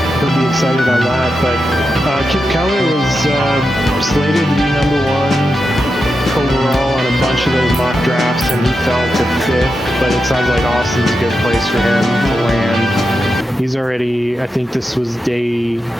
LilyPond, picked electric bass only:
\new Staff \with { instrumentName = "Picked electric bass" } { \clef bass \time 4/4 \key g \major \tempo 4 = 125 e,8 e4~ e16 a,8 e,16 e,4~ e,16 d,16 | c,16 r16 c,4~ c,16 c16 r16 c,16 b,,8 a,,8 g,,8 | g,,16 r16 g,4~ g,16 b,,8 g,,16 g,,4~ g,,16 a,,16 | b,,16 r16 b,,4~ b,,16 b,16 r16 b,,16 r16 b,,8. e,8~ |
e,8 e4~ e16 a,8 e,16 e,4~ e,16 e,16 | c,16 r16 c,4~ c,16 cis,16 d,16 d,16 r16 fis,4~ fis,16 | g,16 r16 g4~ g16 b,8 g,16 g,4~ g,16 fis,16 | }